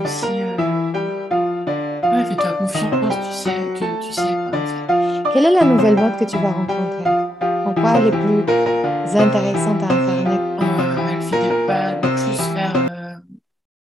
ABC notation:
X:1
M:4/4
L:1/8
Q:1/4=168
K:Cmix
V:1 name="Upright piano"
[D,Dd] [B,Bb]2 [E,Ee]2 [G,Gg]2 [F,Ff]- | [F,Ff] [D,Dd]2 [F,Ff]2 [Ddd']2 [_E,_E_e] | [C,Cc] [G,Gg]2 [_G,_G_g]2 [A,Aa]2 [F,Ff]- | [F,Ff] [D,Dd]2 [F,Ff]2 [Ddd']2 [E,Ee] |
[C,Cc] [G,Gg]2 [E,Ee]2 [G,Gg]2 [F,Ff] | z [F,FG]2 [E,EG] [C,Cc] [E,EG]2 [B,,B,B] | [B,,B,B] [D,DF]2 [C,Cc]2 [E,EG]2 [C,Cc]- | [C,Cc] [F,FG]2 [E,EG] [C,Cc] [E,EG]2 [B,,B,B] |
[B,,B,B] [D,DF]2 [C,Cc]2 [E,EG]2 [C,Cc] |]